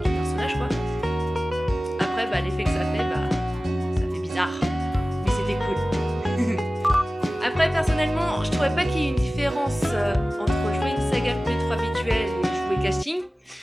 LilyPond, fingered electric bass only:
\new Staff \with { instrumentName = "Fingered electric bass" } { \clef bass \time 4/4 \key dis \minor \tempo 4 = 92 dis,8. cis,16 ais,,8 dis,2 cis,8 | dis,8. cis,16 ais,,8 eis,4. dis,8 fis,,8 | gis,,8. fis,,16 dis,8 fis,2 fis,,8 | gis,,8. gis,,16 dis,8 cis,8 b,,16 ais,,16 r16 gis,,16 fis,,8 cis,16 r16 |
dis,8. cis,16 ais,,8 dis,2 cis,8 | }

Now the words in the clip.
du personnage quoi. Après, bah, l'effet que ça fait, bah, ça fait bizarre. Mais c'était cool. Après, personnellement, je trouvais pas qu'il y ait une différence euh, entre jouer une saga MP3 habituelle et jouer casting.